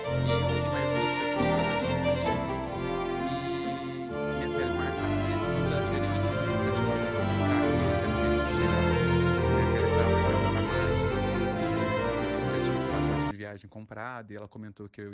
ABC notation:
X:1
M:3/4
L:1/16
Q:1/4=136
K:Cmix
V:1 name="Violin section"
d2 d2 B2 c2 B4 | G2 B2 c2 d c A2 G2 | G4 F6 z2 | [K:Bblyd] d2 f6 e4 |
d4 d8 | d4 e4 d4 | d4 A4 B4 | [K:F] c4 d4 c2 B2 |
c8 c4 | d4 c4 B4 |]
V:2 name="Violin section"
B4 D8- | D8 E4 | F8- F2 z2 | [K:Bblyd] A4 A2 G2 F4 |
A2 G2 F4 c4 | B2 A2 G4 F4- | F4 c4 B4 | [K:F] B12 |
A4 G4 F2 c2 | B2 G6 F2 B2 |]
V:3 name="Viola section"
z4 [B,F]4 [B,F]4 | [B,C]4 [A,C]4 [B,E]4 | z4 [A,C]4 [A,C]4 | [K:Bblyd] F8 D2 E2 |
F4 D2 E2 F2 G2 | F4 E2 D2 A2 G2 | F8 F4 | [K:F] G4 A2 G2 E4 |
F2 A2 G2 F2 E4 | D4 F2 E2 D4 |]
V:4 name="Cello section" clef=bass
F,,4 z8 | E,,4 F,,4 C,,4 | F,,4 z8 | [K:Bblyd] D,,4 E,,4 G,,4 |
F,,4 G,,4 A,,4 | B,,4 G,,4 E,,4 | D,,4 E,,4 F,,4 | [K:F] E,,4 F,,4 G,,4 |
F,,4 G,,4 A,,4 | B,,4 C,4 D,4 |]
V:5 name="Double bass section" clef=bass
F,,,4 z8 | E,,,4 F,,,4 C,,4 | F,,,4 z8 | [K:Bblyd] D,,4 E,,,4 G,,,4 |
F,,,4 G,,,4 A,,,4 | B,,,4 G,,,4 E,,,4 | D,,4 E,,,4 F,,,4 | [K:F] E,,,4 F,,,4 G,,,4 |
F,,,4 G,,,4 A,,,4 | B,,,4 C,,4 D,,4 |]